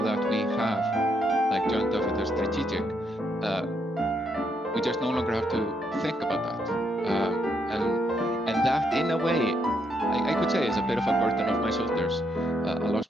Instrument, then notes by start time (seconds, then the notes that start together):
grand piano
Already playing: G#3 B3 G#4 D5
0.16 B4
0.24 G#3 B3 G#4 C#5
0.50 D5
0.59 A2 E5
0.75 F5
0.93 A3 C4 E4 G5
1.21 F5
1.30 A3 C4 E4 G5
1.57 A5
1.63 D2 F3 B3 F4 A4
1.81 B4
1.99 D#2 F#3 A3 D#4 C5
2.29 B4
2.37 E2 E3 G#3 D4 C5
2.56 B4
2.76 A2 A4
3.19 E3 A3 C4
3.60 E3 A3 C4
3.97 D2 F5
4.26 E5
4.34 F3 A3 D4 D5
4.65 C5
4.74 F3 A3 D4 A#4
4.87 C5
5.01 D5
5.12 F2 A4
5.41 A#4
5.50 F3 A3 D4 C5
5.82 D5
5.91 F3 A3 D4 E5
6.21 F5
6.30 A#1 D5
6.59 C5
6.68 F3 A#3 F4 A#4
6.98 A4
7.07 F3 A#3 F4 G4
7.20 A4
7.32 A#4
7.43 D2 G4
7.71 A4
7.80 F3 A#3 F4 A#4
8.09 C5
8.18 F3 A#3 F4 D5
8.46 E5
8.54 D2 G5
8.82 F5
8.91 A3 B3 F4 E5
9.19 D5
9.28 A3 B3 F4 C5
9.40 D5
9.64 D2 B5
9.90 A5
9.99 G#3 B3 E4 G#5
10.28 E5
10.34 G#3 B3 E4 D5
10.46 E5
10.69 C2 A5
10.98 G5
11.07 A3 C4 E4 F5
11.38 E5
11.47 D2 A3 B3 F4 D5
11.68 C5
11.89 E2 B4
12.35 G#3 B3 E4
12.80 G#3 B3 E4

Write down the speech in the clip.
that we have, like John Duffett as strategic, uh, we just no longer have to think about that. Um, and and that, in a way, I, I, could say is a bit of a burden off my shoulders. Uh, allows